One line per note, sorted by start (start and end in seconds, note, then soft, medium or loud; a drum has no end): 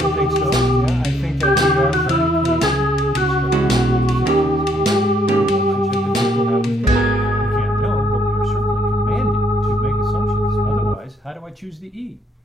0.00 0.51 D#2 medium
0.00 0.84 G4 medium
0.00 ride medium
0.36 ride soft
0.52 1.03 B1 medium
0.52 snare medium
0.52 hi-hat pedal medium
0.52 ride medium
0.88 ride soft
1.05 1.55 C#2 medium
1.05 ride medium
1.40 1.90 G4 loud
1.40 ride soft
1.56 2.07 D#2 medium
1.56 snare medium
1.56 hi-hat pedal medium
1.56 ride medium
1.93 2.08 F#4 medium
1.93 ride soft
2.09 2.60 E2 medium
2.09 2.63 E4 medium
2.09 ride medium
2.45 ride soft
2.61 3.13 C#2 medium
2.61 3.17 G#4 medium
2.61 snare medium
2.61 hi-hat pedal soft
2.61 ride medium
2.98 ride soft
3.15 3.68 C#2 medium
3.15 4.31 F#4 medium
3.15 ride medium
3.52 4.22 E3 medium
3.52 4.23 G#3 medium
3.52 4.23 C#4 medium
3.52 4.23 F#4 medium
3.52 ride soft
3.69 4.24 B1 medium
3.69 snare medium
3.69 hi-hat pedal medium
3.69 ride medium
4.08 ride soft
4.26 4.84 D#2 medium
4.26 4.62 D#3 medium
4.26 4.62 A#3 medium
4.26 4.62 C#4 medium
4.26 4.63 G4 medium
4.26 6.61 G4 medium
4.26 ride soft
4.67 ride soft
4.86 5.46 G#2 medium
4.86 snare medium
4.86 hi-hat pedal soft
4.86 ride medium
5.28 5.46 D#3 medium
5.28 5.46 A#3 medium
5.28 5.46 C#4 medium
5.28 5.47 G4 medium
5.28 ride soft
5.48 6.13 G2 medium
5.48 ride medium
5.93 ride soft
6.14 6.84 A#2 medium
6.14 snare medium
6.14 hi-hat pedal medium
6.14 ride medium
6.64 ride soft
6.84 10.93 G#1 medium
6.84 10.94 G#3 medium
6.84 10.93 G#4 medium
6.84 kick medium
6.84 crash medium
6.88 10.99 B3 medium
6.88 11.02 F#4 medium
6.96 11.06 A#4 medium